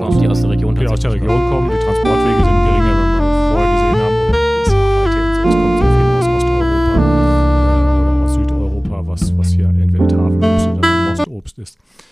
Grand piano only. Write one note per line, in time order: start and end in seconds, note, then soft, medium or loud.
0.00 0.10 G3 soft
0.00 0.11 A3 soft
0.00 0.12 C4 soft
0.00 0.13 D#4 medium
0.00 0.23 F4 soft
0.00 0.13 A4 soft
0.00 0.13 C5 soft
0.00 0.13 D5 soft
0.08 4.65 F3 soft
0.15 4.68 C4 soft
0.15 2.04 D4 medium
2.03 4.66 A#3 soft
2.03 4.68 D4 soft
5.44 6.94 F3 soft
5.44 6.94 A3 soft
5.44 6.95 A#3 soft
5.48 6.96 D4 soft
6.94 9.21 E3 soft
6.94 9.22 A3 soft
6.94 9.23 A#3 soft
6.99 9.23 D4 medium
9.99 11.24 G3 soft
9.99 11.24 A3 soft
9.99 11.24 C4 soft
9.99 11.24 D4 medium